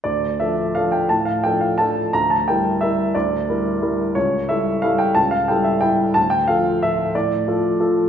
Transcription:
\new Staff \with { instrumentName = "Upright piano" } { \time 3/4 \key d \minor \tempo 4 = 178 << { d''4 e''4 f''8 g''8 | a''8 f''8 g''8 f''8 a''4 | bes''8 a''8 g''4 e''4 | d''2~ d''8 r8 |
cis''4 e''4 f''8 g''8 | a''8 f''8 g''8 e''8 g''4 | a''8 g''8 f''4 e''4 | d''2~ d''8 r8 | } \\ { d,4 <f d' a'>4 <f d' a'>4 | a,4 <f d' a'>4 <f d' a'>4 | d,4 <g e' bes'>4 <g e' bes'>4 | d,4 <g e' bes'>4 <g e' bes'>4 |
cis,4 <g e' a'>4 <g e' a'>4 | cis,4 <g e' a'>4 <g e' a'>4 | d,4 <f f' a'>4 <f f' a'>4 | a,4 <f f' a'>4 <f f' a'>4 | } >> }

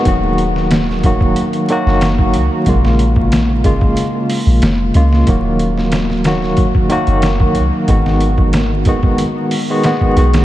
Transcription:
<<
  \new Staff \with { instrumentName = "Tine electric piano" } { \time 4/4 \key ees \minor \tempo 4 = 92 <ees ges bes ges'>4. <ees ges bes ges'>4 <ees ges bes ges'>4. | <des aes bes f'>4. <des aes bes f'>2 <des aes bes f'>16 r16 | <ees ges bes ges'>4. <ees ges bes ges'>4 <ees ges bes ges'>4. | <ees aes ces' ges'>4. <ees aes ces' ges'>4~ <ees aes ces' ges'>16 <ees aes ces' ges'>16 <ees aes ces' ges'>8 <ees aes ces' ges'>8 | }
  \new Staff \with { instrumentName = "808-style bass" } { \clef bass \time 4/4 \key ees \minor ees,,2 r8. ges,,8. des,16 r16 | bes,,2 r8. bes,,16 f,,8 des,8 | ees,,2 r8. ges,,8. des,16 r16 | aes,,2 r4. ces,8 | }
  \new DrumStaff \with { instrumentName = "Drums" } \drummode { \time 4/4 <hh bd>8 hh16 sn16 <hh sn>16 sn16 <hh bd>16 bd16 hh16 hh16 hh16 sn16 <hh sn>16 bd16 hh8 | <hh bd>16 sn16 hh16 bd16 <hh sn>8 <hh bd>16 bd16 hh8 hho8 <hh sn>8 hh16 sn16 | <hh bd>8 hh16 sn16 <hh sn>16 sn16 <hh sn>16 sn16 <hh bd>16 bd16 hh16 hh16 <hh sn>16 bd16 hh8 | <hh bd>16 sn16 hh16 bd16 <hh sn>8 <hh bd>16 bd16 hh8 hho8 <hh sn>16 bd16 hh16 <hh sn>16 | }
>>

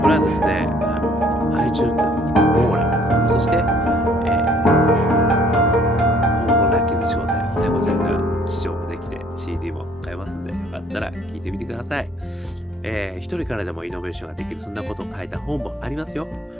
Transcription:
<<
  \new Staff \with { instrumentName = "Felt piano" } { \time 3/4 \key f \minor \tempo 4 = 64 << { r2. | g''8 r2 r8 | r2. | <f, c aes c' f' g'>2.~ |
<f, c aes c' f' g'>2. | } \\ { <ees bes''>16 bes'16 <ees'' aes''>16 ees16 ees''16 bes'16 <ees'' aes''>16 ees16 aes''16 bes'16 <ees'' aes''>16 ees16 | r16 bes'16 f''16 g''16 f''16 bes'16 f''16 g''16 f''16 bes'16 f''16 g''16 | f''16 bes'16 f''16 g''16 f''16 bes'16 f''16 g''16 f''16 bes'16 f''16 g''16 | r2. |
r2. | } >> }
  \new Staff \with { instrumentName = "Felt piano" } { \clef bass \time 3/4 \key f \minor <aes,, aes, bes>16 ees8 bes8 bes8 bes8 bes8 bes16 | <ees,, ees,>4 bes,8. r16 bes8. r16 | <ees,, ees,>8 bes8 bes,8. r16 bes8. r16 | r2. |
r2. | }
>>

